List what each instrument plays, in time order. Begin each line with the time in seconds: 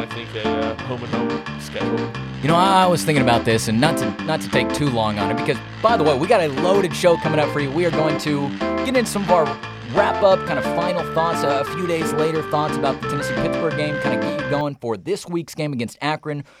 0.10 fingered electric bass A1, high conga, high timbale, long guiro
0.44 fingered electric bass F2, transistor combo organ A3 D4 F4, high conga, high timbale, short guiro
0.61 high timbale, short guiro
0.78 fingered electric bass G1, high conga, high timbale, long guiro
1.12 transistor combo organ A#3 D4 G4, high conga, high timbale, short guiro
1.30 fingered electric bass D2, high timbale, short guiro
1.46 fingered electric bass D2, high conga, high timbale, long guiro
1.80 fingered electric bass A#1, transistor combo organ A#3 D4 G4, high conga, high timbale, low timbale, short guiro
1.97 high timbale, short guiro
2.14 fingered electric bass C2, high conga, high timbale, long guiro
2.48 transistor combo organ C4 E4 G4, high conga, high timbale, short guiro
2.66 fingered electric bass G2, high timbale, short guiro
2.82 fingered electric bass G2, high conga, high timbale, long guiro
3.16 fingered electric bass E2, transistor combo organ C4 E4 G4, high conga, high timbale, low timbale, short guiro
3.33 high timbale, short guiro
3.50 fingered electric bass C2, high conga, high timbale, long guiro
3.84 transistor combo organ C4 E4 G4, high conga, high timbale, short guiro
4.02 fingered electric bass G2, high timbale, short guiro
4.19 fingered electric bass G2, high conga, high timbale, long guiro
4.52 fingered electric bass E2, transistor combo organ C4 E4 A4, high conga, high timbale, low timbale, short guiro
4.70 high timbale, short guiro
4.86 fingered electric bass D2, high conga, high timbale, long guiro
5.20 transistor combo organ D4 F4 A4, high conga, high timbale, short guiro
5.37 fingered electric bass A1, high timbale, short guiro
5.54 fingered electric bass A1, high conga, high timbale, long guiro
5.88 fingered electric bass F2, transistor combo organ D4 F4 G4, high conga, high timbale, short guiro
6.06 high timbale, short guiro
6.22 fingered electric bass G1, high conga, high timbale, long guiro
6.56 transistor combo organ D4 G4 A#4, high conga, high timbale, short guiro
6.74 fingered electric bass D2, high timbale, short guiro
6.90 fingered electric bass D2, high conga, high timbale, long guiro
7.08 transistor combo organ A5
7.25 fingered electric bass A#1, transistor combo organ D4 G4 A#4 G5, high conga, high timbale, short guiro
7.42 transistor combo organ C5, high timbale, short guiro
7.58 fingered electric bass C2, high conga, high timbale, long guiro
7.92 transistor combo organ E4 G4 C5, high conga, high timbale, short guiro
8.10 fingered electric bass G2, high timbale, short guiro
8.27 fingered electric bass G2, high conga, high timbale, long guiro
8.60 fingered electric bass E2, transistor combo organ E4 G4 C5, high conga, high timbale, short guiro
8.78 high timbale, short guiro
8.94 fingered electric bass D2, high conga, high timbale, long guiro
9.28 transistor combo organ F4 A4 D5, high conga, high timbale, short guiro
9.45 fingered electric bass A1, high timbale, short guiro
9.62 fingered electric bass A1, high conga, high timbale, long guiro
9.96 fingered electric bass F2, transistor combo organ F4 A4 E5 A5, high conga, high timbale, low timbale, short guiro
10.14 high timbale, short guiro
10.30 fingered electric bass D2, clarinet A4, high conga, high timbale, long guiro
10.47 clarinet C5
10.64 transistor combo organ D4 F4 A4, clarinet D5, high conga, high timbale, short guiro
10.81 high timbale, short guiro
10.98 fingered electric bass D2, clarinet A4, high conga, high timbale, long guiro
11.17 clarinet A4
11.32 fingered electric bass A1, transistor combo organ D4 F4 A4, high conga, high timbale, short guiro
11.49 high timbale, short guiro
11.66 fingered electric bass G1, clarinet G4, high conga, high timbale, long guiro
11.84 clarinet G4
12.00 transistor combo organ A#3 D4 G4, clarinet A4, high conga, high timbale, short guiro
12.18 high timbale, short guiro
12.34 fingered electric bass G1, clarinet G4, high conga, high timbale, long guiro
12.68 fingered electric bass D2, transistor combo organ A#3 D4 G4, high conga, high timbale, short guiro
12.85 high timbale, short guiro
13.02 fingered electric bass C2, clarinet A4, high conga, high timbale, long guiro
13.21 clarinet C5
13.36 transistor combo organ C4 E4 G4, clarinet D5, high conga, high timbale, short guiro
13.54 high timbale, short guiro
13.71 fingered electric bass C2, clarinet C5, high conga, high timbale, long guiro
13.89 clarinet C5
14.04 fingered electric bass G2, transistor combo organ C4 E4 A4, high conga, high timbale, short guiro
14.22 clarinet D5, high timbale, short guiro
14.39 fingered electric bass C2, clarinet C5, high conga, high timbale, long guiro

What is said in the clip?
I think a uh, home and home schedule. You know, I was thinking about this, and not to not to take too long on it, because by the way, we got a loaded show coming up for you. We are going to get into some of our wrap up, kind of final thoughts, a, a few days later thoughts about the Tennessee Pittsburgh game, kind of get you going for this week's game against Akron,